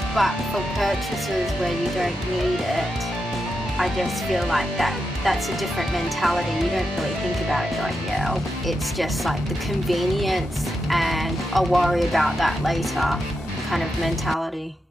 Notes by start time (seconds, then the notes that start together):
Already playing: D2 A2 D3 A3 F4 D5 G5
0.00 D1 D2 A2 D3, kick, crash
0.20 D5 A5, crash
0.38 D1, snare, crash
0.57 F1 D5 A#5, crash
0.75 G1 G2 D3 A#3 G4 D5 A5, kick, crash
0.79 G3
0.94 A#4 G5, kick, crash
1.12 D2 A#4 F5, snare, crash
1.30 G1 G2 D3 G3 G4 E5, crash
1.47 G1 G2 D3 G3 G4 D5, kick, crash
1.67 crash
1.85 G1, snare, crash
2.04 A1, crash
2.22 A#1 A#2 D3 F3 A#3 F4, kick, crash
2.40 A#4 F5, kick, crash
2.59 F2, snare, crash
2.76 A#1 F3 A#3 A#4 G5, crash
2.81 A#2
2.94 A#1 A#2 F3 A#3, kick, crash
3.12 D5 A5, crash
3.33 A#1, snare, crash
3.47 D5 A#5
3.51 F1, crash
3.66 G1 G2 G4 D5 A5, kick, crash
3.71 D3 G3
3.84 A#4 G5, kick, crash
4.05 D2, snare, crash
4.21 G1 D3 G3 G4 E5, crash
4.27 G2
4.39 G1 G2 D3 G4 D5, kick, crash
4.43 G3
4.61 crash
4.78 G1, snare, crash
4.97 C#2, crash
5.14 D1 D2 A2 A3 F4 D5, kick, crash
5.18 D3
5.34 A4 F5, kick, crash
5.51 A1 A4 F5, snare, crash
5.69 D1 D2 A2 D3 D5 G5, crash
5.87 D1 D2 A2 D3, kick, crash
6.06 D5 A5, crash
6.24 D1, snare, crash
6.42 A1 A4 F5, crash
6.60 G1 G2 D3 G3 A#3 G4 E5, kick, crash
6.79 G4 D5, kick, crash
6.97 D2, snare, crash
7.15 G1 G2 D3 G3 A4 E5, crash
7.33 A1 A2 C#3 E3 A3 E4 C#5, kick, snare
7.71 A1, snare
7.89 E2 A2 E3 A3, snare
8.08 D1 D2 D3 A3 F4 A4, kick, crash
8.17 D1 D2, kick
8.26 D1 D2, kick
8.36 D1 D2, kick, snare
8.45 C2 C3, snare, open hi-hat
8.63 D1 D2, kick
8.72 D1 D2, kick
8.81 D2 D3, kick, open hi-hat
8.90 D1 D2, kick
9.09 D1 D2, kick, snare
9.17 A1 A2, snare, open hi-hat
9.28 D1 D2, kick
9.37 D1 D2, kick
9.46 D1 D2, kick
9.55 D1 D2, kick, open hi-hat
9.64 D1 D2, kick
9.73 D1 D2, kick
9.81 D1 D2, kick, snare
9.91 C2 C3, snare, open hi-hat
10.10 D1 D2, kick
10.19 D1 D2, kick
10.27 D2 D3, kick, open hi-hat
10.37 D1 D2, kick
10.56 D1 D2, kick
10.65 A1 A2, snare, open hi-hat
10.74 D1 D2, kick
10.83 D1 D2, kick
10.93 D1 D2, kick
11.02 D1 D2, kick, open hi-hat
11.11 D1 D2, kick
11.20 D1 D2, kick
11.29 D1 D2, kick, snare
11.38 C2 C3, snare, open hi-hat
11.56 D1 D2, kick
11.65 D1 D2, kick
11.75 D2 D3, kick, open hi-hat
11.84 D1 D2, kick
12.02 G1 G2, kick, snare
12.11 D1 D2, snare, open hi-hat
12.38 C2 C3, kick
12.48 D1 D2, kick, open hi-hat
12.56 D1 D2, kick
12.66 D1 D2, kick
12.75 D1 D2, kick
12.84 C2 C3, snare, open hi-hat
13.02 D1 D2, kick
13.11 D1 D2, kick
13.20 D2 D3, kick, open hi-hat
13.30 D1 D2, kick
13.48 G1 G2
13.57 D1 D2, snare
13.76 floor tom
13.84 C2 C3
13.94 D1 D2, kick, open hi-hat, crash
14.03 D1 D2, kick
14.12 D1 D2, kick
14.22 D1 D2, kick
14.30 C3, open hi-hat